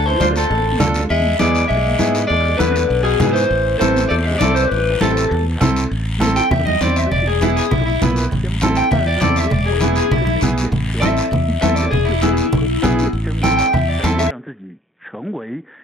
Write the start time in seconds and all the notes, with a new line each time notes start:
Already playing: D2
0.06 E3 C5
0.20 D2 F3 D4 F4 C5, high conga, short guiro
0.36 D3 A4, short guiro
0.50 A1, high conga, long guiro
0.79 D2 D4 F4 A4, high conga, low conga, short guiro
0.94 short guiro
1.10 E2 G#3 E5, high conga, long guiro
1.39 E2 G#3 B3 E4 G#4 D5, high conga, short guiro
1.55 short guiro
1.68 B1 G#3 E5, high conga, long guiro
1.99 G#2 B3 E4 G#4, high conga, short guiro
2.15 short guiro
2.27 E2 G#3 D5, high conga, long guiro
2.57 E2 D3 B3 E4 B4, high conga, short guiro
2.76 short guiro
2.90 B1, high conga, long guiro
3.03 B2 G#4
3.19 G#2 B3 E4 G#4, high conga, low conga, short guiro
3.33 E3 C5, short guiro
3.51 A1, high conga, long guiro
3.78 A1 E3 C4 E4 A4 C5, high conga, short guiro
3.96 short guiro
4.09 E2 A3 D5, high conga, long guiro
4.23 G#3 E5
4.38 C2 A3 C4 E4 A4 D5, high conga, short guiro
4.55 E3 C5, short guiro
4.68 A1 E3 B4, high conga, long guiro
5.01 A1 C3 C4 E4 A4, high conga, short guiro
5.17 short guiro
5.31 E2, high conga, long guiro
5.61 C2 C4 E4 A4, high conga, low conga, short guiro
5.77 short guiro
5.91 A1, long guiro
6.20 C4 E4 A4, high conga, short guiro
6.36 G5, short guiro
6.51 E2 E5, low conga, long guiro
6.66 D#5, high conga
6.81 E2 C4 E4 C5 D5, high conga, short guiro
6.96 E5, short guiro
7.11 E1 D5, low conga, long guiro
7.27 G#4
7.41 B3 E4 G#4, high conga, short guiro
7.56 G#4, short guiro
7.71 B1 E4, low conga, long guiro
7.86 E4
8.02 B1 B3 E4 B4, high conga, low conga, short guiro
8.16 short guiro
8.31 A1, low conga, long guiro
8.61 C4 E4 A4, high conga, short guiro
8.75 G5, short guiro
8.91 E2 E5, low conga, long guiro
9.07 D5
9.21 E2 C4 E4 A4 D5, high conga, low conga, short guiro
9.36 E5, short guiro
9.50 E1 D5, low conga, long guiro
9.66 G#4
9.81 B3 E4 G#4, high conga, short guiro
9.96 G#4, short guiro
10.11 B1 E4, low conga, long guiro
10.25 E4, high conga
10.41 B1 B3 E4 G#4, high conga, low conga, short guiro
10.58 short guiro
10.72 A1, low conga, long guiro
11.00 C4 E4 A4 E5, high conga, short guiro
11.17 short guiro
11.31 E2, low conga, long guiro
11.61 E2 C4 E4 A4 E5, high conga, short guiro
11.75 D5, short guiro
11.91 E1 G#4, low conga, long guiro
12.05 E4
12.22 B3 E4 G#4, high conga, short guiro
12.37 short guiro
12.53 B1, low conga, long guiro
12.82 B1 B3 E4 G#4, high conga, low conga, short guiro
12.99 short guiro
13.13 A1, long guiro
13.43 C4 E4 A4 G5, high conga, short guiro
13.57 G5, short guiro
13.73 E2 E5, low conga, long guiro
13.88 D5
14.03 E2 C4 E4 A4 E5, high conga, short guiro
14.19 E5, short guiro